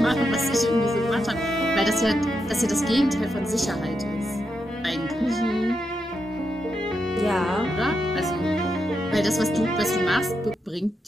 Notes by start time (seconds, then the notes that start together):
Already playing: F#2 C#3 A#3 C#4 D#4
0.04 A#3
0.16 C#4
0.30 G#3
0.53 A#3
0.79 C#3
1.08 A#3
1.14 G#3
1.33 B1 E4
1.61 C#4
1.85 A3
2.08 F#2 D4
2.26 C#4
2.32 A3
2.45 B3
2.58 G#3
2.64 D4
2.82 A3 C#4
3.02 D4
3.10 F#2
3.22 B3
3.36 A3
3.42 A3
3.59 C#2 F#3 B3 C#4
3.63 G#3 D#4
4.47 A#3
4.67 B3
4.88 C#4
5.09 D#4
5.29 F4
5.50 F#4
5.69 F4
6.12 B1 D#4
6.39 C#4
6.64 A#3
6.73 G#4
6.91 F#2 F#4
7.16 A#3
7.41 G#3
7.48 G#4
7.65 D#2 F#4
7.91 G#3
8.15 C#4 F4
8.22 F4
8.38 F#2 D#4
8.58 F4
8.64 C#4
8.75 D#4
8.89 A#3
8.95 C#4
9.11 C#3 D#4
9.36 A#3
9.60 G#3
9.66 F4
9.84 A#3 F#4
10.08 C#3
10.30 A#3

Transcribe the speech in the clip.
machen, was ich irgendwie so gemacht habe. Weil das ja, das ja das Gegenteil von Sicherheit ist, eigentlich. Mhm. Ja. Oder? Also, weil das, was du, was du machst, bringt